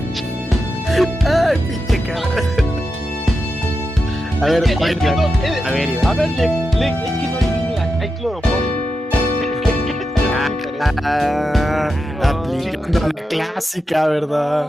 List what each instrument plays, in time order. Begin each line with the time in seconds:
Already playing: tuba B1, grand piano A3 C#4 D4 E4 F#5, violin section A4 A5
0.17 tuba B1, ride
0.52 tuba B1, kick, snare, ride
0.85 tuba B1, grand piano E4 E5, floor tom, ride
1.20 tuba B1, grand piano A3 C#4 D4, kick, ride
1.54 tuba B1, violin section B4 B5, floor tom, ride
1.72 snare
1.89 tuba B1, kick, snare, ride
2.23 tuba B1, grand piano B4 B5, floor tom, ride
2.42 floor tom
2.58 tuba D2, grand piano A3 D4 F#4, violin section A4 A5, kick, ride
2.94 tuba D2, ride
3.28 tuba D2, kick, snare, ride
3.62 tuba D2, grand piano A4 A5, floor tom, ride
3.97 tuba D2, grand piano A3 D4 F#4, kick, ride
4.31 tuba D2, violin section F#4 F#5, floor tom, ride
4.49 snare
4.66 tuba D2, kick, snare, ride
5.00 tuba E2, grand piano F#4 F#5, violin section A4 A5, floor tom, ride
5.17 floor tom
5.34 grand piano G3 E4 G4, kick, ride
5.68 tuba E2, ride
6.03 tuba E2, kick, snare, ride
6.37 tuba E2, grand piano E4 E5, floor tom, ride
6.72 tuba E2, grand piano G3 E4 E5, violin section G4 G5, kick, ride
7.06 tuba E2, grand piano F#5, ride
7.24 snare
7.41 tuba E2, grand piano E4 E5, kick, snare, ride
7.76 tuba E2, grand piano E4 E5, floor tom, ride
7.94 floor tom
8.44 tuba D2, grand piano B3 D4 F#4 D5, violin section A4 A5, kick, snare, crash
9.13 tuba D2, grand piano B3 D4 F#4 D5, violin section A4 A5, kick, snare
9.65 tuba D2, grand piano B3 D4 F#4 D5, violin section A4 A5, kick, snare
10.15 tuba D2, grand piano B3 D4 F#4 D5, violin section A4 A5, kick, snare, crash
10.85 tuba D2, kick, closed hi-hat
11.20 tuba D2, grand piano E3 F#3 B3, closed hi-hat
11.55 tuba D2, kick, snare, closed hi-hat
11.89 tuba D2, closed hi-hat, floor tom
12.24 tuba D2, kick, closed hi-hat
12.58 tuba D2, closed hi-hat
12.93 tuba D2, kick, snare, closed hi-hat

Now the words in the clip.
Ay, pinche cabrón. A ver, a ver, Es que Iván. no, eh, A ver, Iván. A ver, Lex, Lex, es que no hay líneas, hay cloroformo. que, que- que es Ah, muy diferente. Ah, No. aplicando la clásica, ¿verdad?